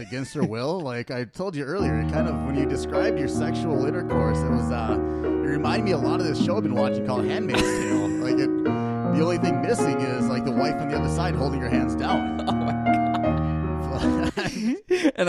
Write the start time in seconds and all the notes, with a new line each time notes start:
1.79 D#2
2.16 A#3 D#5
2.57 D#4 F#4
2.94 D#4 F#4 C#5
3.34 A#2
3.73 D#4 F#4
4.10 D#2 B4
4.49 A#3
4.88 D#4 F#4
5.24 D#4 F#4 A#4
5.63 A#2
6.02 D#4 F#4
6.40 G#2
6.77 G#3 C#5
7.16 D#4 F#4
7.52 D#4 F#4 B4
7.91 D#3
8.29 D#4 F#4
8.65 A#2 A#4
9.04 F3
9.42 C#4 F4
9.78 C#4 F4 G#4
10.19 A#3
10.56 C#4 F4
10.93 D#2 A#4
11.33 F#3
11.71 A#3 D#4
12.09 A#3 D#4 F#5
12.49 A#2
12.86 A#3 D#4 F5
13.23 D#2 D#5
13.63 F#3
14.02 B3 D#4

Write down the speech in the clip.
against her will. Like I told you earlier, it kind of when you described your sexual intercourse, it was uh, it reminded me a lot of this show I've been watching called *Handmaid's Tale*. like it, the only thing missing is like the wife on the other side holding her hands down. oh my god! And